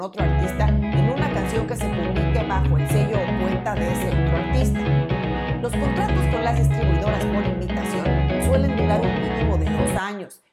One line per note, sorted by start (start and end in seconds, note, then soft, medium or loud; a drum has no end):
0.19 0.40 C#2 medium
0.19 0.38 E3 medium
0.19 0.33 B3 medium
0.19 0.33 E4 medium
0.19 0.31 G#4 medium
0.33 0.43 E4 soft
0.33 0.44 G#4 soft
0.44 0.63 F#3 medium
0.44 0.60 B3 medium
0.44 0.60 E4 medium
0.44 muted clean electric guitar stroke medium
0.58 0.79 C#2 medium
0.68 0.87 G#3 medium
0.82 0.94 E4 soft
0.82 0.93 G#4 soft
0.93 1.05 C#3 medium
0.93 1.12 E3 medium
0.93 1.09 B3 medium
0.93 1.10 E4 medium
0.93 1.10 G#4 medium
1.18 1.30 B1 medium
1.18 1.28 F#3 medium
1.18 1.32 F#3 medium
1.18 1.32 B3 medium
1.18 1.31 D#4 medium
1.18 1.31 G#4 medium
1.31 1.50 D#3 medium
1.31 1.42 B3 soft
1.31 1.43 D#4 soft
1.31 1.43 G#4 medium
1.43 1.58 F#3 medium
1.43 1.59 B3 medium
1.43 1.59 D#4 medium
1.43 1.59 G#4 medium
1.43 muted picked electric bass stroke soft
1.56 1.77 B1 medium
1.56 1.75 D#3 medium
1.81 1.99 G#3 medium
1.81 1.91 B3 soft
1.81 1.92 G#4 soft
1.81 muted picked electric bass stroke soft
1.81 muted clean electric guitar stroke soft
1.92 2.04 B1 medium
1.92 2.07 F#3 medium
1.92 2.08 B3 medium
1.92 2.08 D#4 medium
1.92 2.08 G#4 medium
2.05 2.13 F#3 medium
2.16 2.37 C#2 medium
2.16 2.35 E3 medium
2.16 2.29 B3 medium
2.16 2.29 E4 medium
2.16 2.28 G#4 medium
2.29 2.40 E4 soft
2.29 2.40 G#4 soft
2.40 2.59 D#3 medium
2.40 2.56 B3 medium
2.40 2.57 G#4 medium
2.40 muted clean electric guitar stroke medium
2.55 2.75 C#2 medium
2.66 2.84 C#3 medium
2.79 2.89 E4 soft
2.79 2.89 G#4 soft
2.89 3.02 C#3 medium
2.89 3.09 E3 medium
2.89 3.05 B3 medium
2.89 3.06 E4 medium
2.89 3.06 G#4 medium
3.14 3.26 B1 medium
3.14 3.28 F#3 medium
3.14 3.25 F#3 medium
3.14 3.28 B3 medium
3.14 3.27 D#4 medium
3.14 3.27 G#4 medium
3.28 3.47 G#3 medium
3.28 3.38 B3 soft
3.28 3.38 D#4 soft
3.28 3.39 G#4 medium
3.39 3.55 F#3 medium
3.39 3.55 B3 medium
3.39 3.55 D#4 medium
3.39 3.55 G#4 medium
3.39 muted picked electric bass stroke soft
3.52 3.73 B1 medium
3.52 3.71 F#3 medium
3.77 3.96 G#3 medium
3.77 3.87 B3 soft
3.77 3.87 D#4 soft
3.77 3.87 G#4 soft
3.77 muted picked electric bass stroke soft
3.87 4.00 B1 medium
3.87 4.04 F#3 soft
3.87 4.04 B3 medium
3.87 4.04 D#4 medium
3.87 4.04 G#4 medium
4.02 4.10 F#3 medium
4.12 4.33 C#2 medium
4.12 4.31 E3 medium
4.12 4.26 E3 medium
4.12 4.26 B3 medium
4.12 4.25 E4 medium
4.12 muted clean electric guitar stroke medium
4.26 4.36 B3 soft
4.26 4.36 E4 soft
4.26 4.37 G#4 soft
4.37 4.53 E3 medium
4.37 4.56 F#3 medium
4.37 4.53 B3 medium
4.37 4.53 E4 medium
4.37 4.53 G#4 medium
4.51 4.71 C#2 medium
4.61 4.80 G#3 medium
4.75 4.85 B3 soft
4.75 4.85 E4 soft
4.75 4.85 G#4 medium
4.85 4.98 C#3 medium
4.85 5.02 E3 medium
4.85 5.05 E3 medium
4.85 5.02 B3 medium
4.85 5.02 E4 medium
4.85 5.02 G#4 medium
5.10 5.22 B1 medium
5.10 5.24 F#3 medium
5.10 5.21 F#3 medium
5.10 5.23 B3 medium
5.10 5.23 D#4 medium
5.10 5.22 G#4 medium
5.23 5.43 D#3 medium
5.23 5.33 B3 soft
5.23 5.34 D#4 soft
5.23 5.34 G#4 medium
5.34 5.51 F#3 medium
5.34 5.51 B3 medium
5.34 5.51 D#4 medium
5.34 5.51 G#4 medium
5.34 muted picked electric bass stroke soft
5.49 5.70 B1 medium
5.49 5.67 D#3 medium
5.73 5.92 G#3 medium
5.73 5.84 B3 soft
5.73 5.84 D#4 soft
5.73 5.84 G#4 medium
5.73 muted picked electric bass stroke soft
5.84 5.96 B1 medium
5.84 6.00 F#3 medium
5.84 6.01 B3 medium
5.84 6.01 D#4 medium
5.84 6.01 G#4 medium
5.97 6.06 F#3 medium
6.08 6.30 C#2 medium
6.08 6.28 E3 medium
6.08 6.22 B3 medium
6.08 6.22 E4 medium
6.08 6.21 G#4 medium
6.22 6.33 E4 soft
6.22 6.33 G#4 medium
6.33 6.52 D#3 medium
6.33 6.49 B3 medium
6.33 6.50 E4 medium
6.33 6.50 G#4 medium
6.46 6.67 C#2 medium
6.57 6.76 C#3 medium
6.71 6.82 E4 soft
6.71 6.82 G#4 medium
6.82 6.94 C#2 medium
6.82 7.01 E3 medium
6.82 6.98 B3 medium
6.82 6.99 E4 medium
6.82 6.99 G#4 medium
7.07 7.18 B1 loud
7.07 7.21 F#3 medium
7.07 7.18 F#3 medium
7.07 7.20 B3 medium
7.07 7.20 D#4 medium
7.07 7.19 G#4 medium
7.20 7.40 G#3 medium
7.20 7.31 B3 soft
7.20 7.32 D#4 medium
7.20 7.32 G#4 medium
7.32 7.48 F#3 medium
7.32 7.48 B3 medium
7.32 7.48 D#4 medium
7.32 7.48 G#4 medium
7.32 muted picked electric bass stroke soft
7.45 7.55 B1 medium
7.45 7.64 F#3 medium
7.70 7.89 G#3 medium
7.70 7.82 B3 soft
7.70 7.81 D#4 soft
7.70 7.81 G#4 medium
7.81 7.97 F#3 medium
7.81 7.97 D#4 medium
7.81 7.98 G#4 medium
7.94 8.03 F#3 medium
8.05 8.26 C#2 medium
8.05 8.25 E3 medium
8.05 8.14 F#3 medium
8.05 8.14 B3 medium
8.05 8.19 B3 medium
8.05 8.14 D#4 medium
8.05 8.19 E4 medium
8.05 8.18 G#4 medium
8.19 8.30 G#4 medium
8.19 muted clean electric guitar stroke soft
8.30 8.49 F#3 medium
8.30 8.46 F#3 medium
8.30 8.47 B3 medium
8.30 8.46 B3 medium
8.30 8.46 D#4 medium
8.30 8.47 E4 medium
8.30 8.47 G#4 medium
8.44 8.65 E2 medium
8.54 8.73 G#3 medium
8.69 8.79 E4 soft
8.69 8.80 G#4 medium
8.79 8.91 E2 medium
8.79 8.98 E3 medium
8.79 9.04 F#3 medium
8.79 9.04 B3 medium
8.79 9.04 D#4 medium
8.79 8.96 E4 medium
8.79 8.96 G#4 medium
8.93 muted picked electric bass stroke soft
9.04 9.37 B1 medium
9.04 9.14 F#3 medium
9.04 9.18 F#3 medium
9.04 9.18 B3 medium
9.04 9.18 D#4 medium
9.04 9.17 G#4 medium
9.17 9.36 D#3 medium
9.17 9.29 B3 soft
9.17 9.29 D#4 medium
9.17 9.29 G#4 medium
9.29 9.45 F#3 medium
9.29 9.45 B3 medium
9.29 9.45 D#4 medium
9.29 9.45 G#4 medium
9.41 9.63 D#2 medium
9.41 9.60 D#3 medium
9.67 9.85 G#3 medium
9.67 9.77 B3 soft
9.67 9.78 D#4 soft
9.67 9.78 G#4 medium
9.78 9.89 B1 medium
9.78 9.86 F#3 medium
9.78 9.94 F#3 medium
9.78 9.94 B3 medium
9.78 9.87 B3 medium
9.78 9.94 D#4 medium
9.78 9.87 D#4 medium
9.78 9.94 G#4 medium
9.90 9.98 F#3 medium